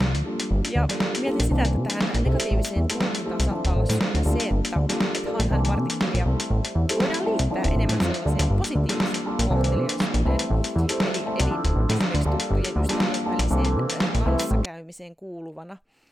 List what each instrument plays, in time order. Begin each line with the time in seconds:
Already playing: analog synth bass C2, grand piano F3 C4 D4 E4 A4
0.00 snare
0.14 analog synth bass D2, closed hi-hat
0.25 grand piano G3 A#3 D4 F4 A4
0.40 closed hi-hat
0.51 analog synth bass G1
0.65 closed hi-hat
0.75 analog synth bass D2
0.89 grand piano G3 A#3 D4 F4 A4, snare, closed hi-hat
1.00 snare
1.15 closed hi-hat
1.25 grand piano G3 A#3 D4 F4 A4
1.39 analog synth bass A#1, closed hi-hat
1.51 analog synth bass C2, grand piano E3 A#3 C4 D4 A4
1.64 grand piano E3 A#3 C4 D4 A4, closed hi-hat
1.76 analog synth bass C3
1.90 closed hi-hat
2.01 snare
2.14 analog synth bass A#1, closed hi-hat
2.25 analog synth bass C2, grand piano G3 A3 C4 E4 A4
2.40 closed hi-hat
2.51 analog synth bass A1
2.65 closed hi-hat
2.76 analog synth bass E2
2.90 grand piano G3 A3 C4 E4 A4, closed hi-hat
3.00 snare
3.15 closed hi-hat
3.26 grand piano G3 A3 C4 E4 A4
3.40 analog synth bass C2, closed hi-hat
3.51 grand piano F3 C4 D4 E4 A4
3.64 analog synth bass D1, grand piano F3 C4 D4 A4, closed hi-hat
3.76 analog synth bass A1
3.89 analog synth bass A2, snare, closed hi-hat
4.01 snare
4.15 analog synth bass D2, closed hi-hat
4.25 analog synth bass D2, grand piano G3 A#3 D4 F4 A4
4.40 closed hi-hat
4.51 analog synth bass G1
4.65 closed hi-hat
4.76 analog synth bass D2
4.89 grand piano G3 A#3 D4 F4 A4, snare, closed hi-hat
5.00 snare
5.15 closed hi-hat
5.26 grand piano G3 A#3 D4 F4 A4
5.39 analog synth bass A#1, closed hi-hat
5.51 analog synth bass C2, grand piano E3 A#3 C4 D4 A4
5.64 grand piano E3 A#3 C4 D4 A4, closed hi-hat
5.75 analog synth bass C3
5.90 closed hi-hat
6.01 snare
6.14 analog synth bass A#1, closed hi-hat
6.25 analog synth bass C2, grand piano G3 A3 C4 E4 A4
6.40 closed hi-hat
6.50 analog synth bass A1
6.65 closed hi-hat
6.75 analog synth bass E2
6.89 grand piano G3 A3 C4 E4 A4, closed hi-hat
7.00 snare
7.14 closed hi-hat
7.25 grand piano G3 A3 C4 E4 A4
7.39 analog synth bass C2, closed hi-hat
7.50 grand piano F3 C4 D4 E4 A4
7.64 analog synth bass D1, grand piano F3 C4 D4 E4 A4, closed hi-hat
7.76 analog synth bass A1
7.89 analog synth bass A2, snare, closed hi-hat
8.00 analog synth bass F2, snare
8.14 closed hi-hat
8.25 analog synth bass D2, grand piano G3 A#3 D4 F4 A4
8.39 analog synth bass D2, closed hi-hat
8.50 analog synth bass G1
8.64 closed hi-hat
8.75 analog synth bass D2
8.89 grand piano G3 A#3 D4 F4 A4, snare, closed hi-hat
9.00 snare
9.14 closed hi-hat
9.25 grand piano G3 A#3 D4 F4 A4
9.39 analog synth bass A#1, closed hi-hat
9.50 analog synth bass C2, grand piano E3 A#3 C4 D4 A4
9.64 grand piano E3 A#3 C4 D4, closed hi-hat
9.76 analog synth bass C3
9.89 closed hi-hat
10.00 snare
10.14 analog synth bass A#1, closed hi-hat
10.25 analog synth bass C2, horn section E3 E4, grand piano G3 A3 C4 E4 A4
10.39 closed hi-hat
10.50 analog synth bass A1
10.64 closed hi-hat
10.76 analog synth bass E2
10.89 grand piano G3 A3 C4 E4 A4, closed hi-hat
11.00 snare
11.14 closed hi-hat
11.25 grand piano G3 A3 C4 E4 A4
11.40 analog synth bass C2, horn section D3 D4, closed hi-hat
11.50 grand piano F3 C4 D4 E4 A4
11.64 analog synth bass D1, grand piano F3 C4 D4 E4 A4, closed hi-hat
11.76 analog synth bass A1
11.89 analog synth bass A2, snare, closed hi-hat
12.01 snare
12.14 analog synth bass D2, closed hi-hat
12.25 analog synth bass D2, grand piano G3 A#3 D4 F4 A4
12.40 closed hi-hat
12.51 analog synth bass G1
12.64 closed hi-hat
12.76 analog synth bass D2
12.89 grand piano G3 A#3 D4 F4 A4, snare, closed hi-hat
13.00 snare
13.14 closed hi-hat
13.25 grand piano G3 A#3 D4 F4 A4
13.39 analog synth bass A#1, closed hi-hat
13.50 analog synth bass C2, grand piano E3 A#3 C4 D4 A4
13.64 grand piano E3 A#3 C4 D4 A4, closed hi-hat
13.76 analog synth bass C3
13.90 closed hi-hat
14.00 snare
14.15 analog synth bass A#1, closed hi-hat
14.25 analog synth bass C2, horn section E3 E4, grand piano G3 A3 C4 E4 A4
14.39 closed hi-hat
14.51 analog synth bass A1